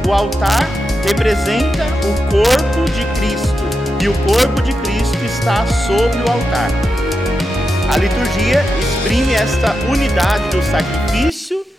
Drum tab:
CC |----------------|----------------|----------------|----------------|
HH |xxxxxxoxxxxxxxox|xxxxxxoxxxxxxxox|xxxxxxoxxxxxxxox|xxxxxxoxxxxxxxox|
SD |----o-------o---|----o-------o---|----o-------o---|----o----o--o---|
BD |o-------o-------|o-------o-------|o-------o-------|o-------o-------|

CC |x---------------|
HH |xxxxxxoxxxxxxxox|
SD |----o-------o---|
BD |o-------o-------|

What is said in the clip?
o altar representa o corpo de Cristo, e o corpo de Cristo está sobre o altar. A liturgia exprime esta unidade do sacrifício